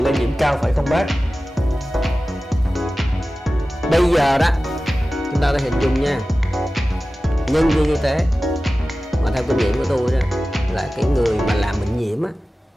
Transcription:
Already playing: D4 C#5 E5 F#5
0.05 D1 D4 E4 F#4 A4 C#5, closed hi-hat
0.15 D4 E4 F#4 C#5, kick, clap, closed hi-hat
0.39 D2, open hi-hat
0.53 closed hi-hat
0.63 C#4, kick, closed hi-hat
0.70 A#4
0.76 D#2, closed hi-hat
0.86 C#4 D#4 F#4 A#4 C#5, open hi-hat
1.00 closed hi-hat
1.06 D#5, kick, clap, closed hi-hat
1.23 D#2
1.34 open hi-hat
1.47 closed hi-hat
1.57 C#2 C#4 D#4 E4 F#4 B4, kick, closed hi-hat
1.63 B4
1.71 closed hi-hat
1.81 open hi-hat
1.94 G#1 C#4 D#4 E4 F#4 B4, closed hi-hat
2.04 C#4 D#4 F#4 B4, kick, clap, closed hi-hat
2.28 F#2, open hi-hat
2.42 closed hi-hat
2.52 kick, closed hi-hat
2.65 F#2 G#4
2.75 C#4 E4 F#4 G#4 B4, open hi-hat
2.89 closed hi-hat
2.98 kick, clap, closed hi-hat
3.12 F#2
3.23 open hi-hat
3.35 D5, closed hi-hat
3.46 D2 D4 E4 F#4 A4 C#5, kick, closed hi-hat
3.60 closed hi-hat
3.70 open hi-hat
3.83 D1 D4 E4 F#4 A4 C#5, closed hi-hat
3.93 D4 E4 F#4 A4 C#5, kick, clap, closed hi-hat
4.17 D2, open hi-hat
4.30 closed hi-hat
4.41 D#4, kick, closed hi-hat
4.53 D#2 A#4, closed hi-hat
4.64 C#4 D#4 F#4 A#4 C#5 D#5, open hi-hat
4.78 closed hi-hat
4.87 kick, clap, closed hi-hat
5.01 D#2
5.12 C#4 D#4 F#4 A#4 F#5, open hi-hat
5.25 closed hi-hat
5.35 C#2 C#4 D#4 E4 F#4 B4, kick, closed hi-hat, tambourine, shaker
5.49 closed hi-hat
5.58 D#5, finger snap, open hi-hat, tambourine, shaker
5.64 B4
5.72 G#1 C#4 D#4 E4 F#4 B4, snare, closed hi-hat, shaker
5.82 C#4 D#4 E4 F#4 B4, kick, snare, clap, closed hi-hat, tambourine, shaker
5.96 finger snap, snare, shaker
6.06 F#2, open hi-hat, tambourine, shaker
6.19 closed hi-hat, shaker
6.30 kick, closed hi-hat, tambourine, shaker
6.43 F#2, finger snap
6.49 C#4 E4 F#4 G#4 B4 G#5, open hi-hat, tambourine, shaker
6.67 closed hi-hat, shaker
6.76 kick, snare, clap, closed hi-hat, tambourine, shaker
6.90 F#2, closed hi-hat
7.01 D4, open hi-hat, tambourine, shaker
7.14 closed hi-hat, shaker
7.24 D2 D4 E4 F#4 A4 C#5 E5, kick, closed hi-hat, tambourine, shaker
7.35 C#5, snare, closed hi-hat
7.48 finger snap, open hi-hat, tambourine, shaker
7.61 D1 D4 E4 F#4 A4 C#5, snare, closed hi-hat, shaker
7.71 D4 E4 F#4 A4 C#5, kick, snare, clap, closed hi-hat, tambourine, shaker
7.85 finger snap, snare, shaker
7.95 D2, snare, open hi-hat, tambourine, shaker
8.09 snare, closed hi-hat, shaker
8.19 C#4, kick, closed hi-hat, tambourine, shaker
8.32 D#2, closed hi-hat
8.42 C#4 D#4 F#4 A#4 C#5, open hi-hat, tambourine, shaker
8.49 A#4
8.56 closed hi-hat, shaker
8.62 D#5, clap
8.66 kick, closed hi-hat, tambourine, shaker
8.79 D#2
8.90 finger snap, open hi-hat, tambourine, shaker
9.03 closed hi-hat, shaker
9.13 C#2 C#4 D#4 E4 F#4 B4, kick, closed hi-hat, tambourine, shaker
9.22 B4
9.27 closed hi-hat
9.37 finger snap, open hi-hat, tambourine, shaker
9.50 G#1 C#4 D#4 E4 F#4 B4, snare, closed hi-hat, shaker
9.60 C#4 D#4 E4 F#4 B4, kick, snare, clap, closed hi-hat, tambourine, shaker
9.74 finger snap, snare, shaker
9.84 F#2 F#4, open hi-hat, tambourine, shaker
9.98 closed hi-hat, shaker
10.08 kick, closed hi-hat, tambourine, shaker
10.21 F#2 E5, finger snap
10.27 G#5
10.31 C#4 E4 F#4 G#4 B4, open hi-hat, tambourine, shaker
10.45 closed hi-hat, shaker
10.54 kick, snare, clap, closed hi-hat, tambourine, shaker
10.68 F#2, closed hi-hat
10.78 D4, open hi-hat, tambourine, shaker
10.92 closed hi-hat, shaker
11.00 D2 D4 E4 F#4 A4 C#5, kick, closed hi-hat, tambourine, shaker
11.12 F#5, snare, closed hi-hat, shaker
11.26 finger snap, open hi-hat, tambourine, shaker
11.39 D1 D4 E4 F#4 A4 C#5, snare, closed hi-hat, shaker
11.49 D4 E4 F#4 C#5, kick, snare, clap, closed hi-hat, tambourine, shaker
11.63 finger snap, snare, closed hi-hat, shaker
11.73 D2, snare, open hi-hat, tambourine, shaker
11.86 snare, closed hi-hat, shaker

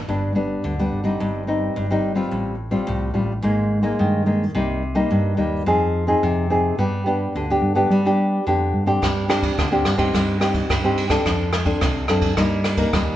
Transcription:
0.08 G1 G2 G3 B3 D4
0.35 G3 B3 D4
0.64 D2 D3
0.79 G3 B3 D4
0.93 G1
1.04 G3 C4 D#4
1.20 G1 G2
1.47 G3 C4 D#4
1.76 G1 G2
1.91 G3 C4 D#4
2.15 G3 C4 F4
2.31 A1 A2
2.71 G3 C4 F4
2.87 C2 A2
3.14 A1 G3 C4 F4
3.42 G#1 G#2 G#3 A#3 D#4
3.83 G#3 A#3 D#4
3.99 G2 D#3
4.26 G#3 A#3 D#4
4.55 C2 C3 G3 A#3 D#4
4.95 G3 A#3 D#4
5.11 G2
5.37 D#2 G3 A#3 D#4
5.66 F2 F3 C4 D#4 G#4
6.07 C4 D#4 G#4
6.23 F2 C3
6.50 C4 D#4 G#4
6.78 G2 G3 B3 D4 G4
7.06 B3 D4 G4
7.35 D2 D3
7.50 B3 D4 G4
7.62 G2
7.75 B3 D4 G4
7.90 G3
8.05 B3 D4 G4
8.47 F2 D3 B3 D4 G4
8.74 G2
8.86 C4 D4 G4
9.02 G2 G3, kick, cross-stick, ride
9.28 C4 D4 G4, cross-stick, ride
9.43 kick, ride
9.58 D2 D3, kick, cross-stick, ride
9.72 C4 D4 G4
9.85 G2, cross-stick, ride
9.98 C4 D#4 G4, kick, ride
10.13 G2 G3, kick, cross-stick, ride
10.40 C4 D#4 G4, cross-stick, ride
10.54 kick, ride
10.69 G2 G3, kick, cross-stick, ride
10.84 C4 D#4 G4
10.97 ride
11.09 C4 D4 A4, kick, cross-stick, ride
11.26 F2 F3, kick, cross-stick, ride
11.53 cross-stick, ride
11.65 C4 D4 A4, kick, ride
11.81 C2 C3, kick, cross-stick, ride
12.08 F#2 C4 D4 A4, cross-stick, ride
12.21 kick, ride
12.37 G2 G3 A#3 D#4 A#4, kick, cross-stick, ride
12.64 cross-stick, ride
12.77 A#3 D#4 A#4, kick, ride
12.93 D#2 G3, kick, cross-stick, ride

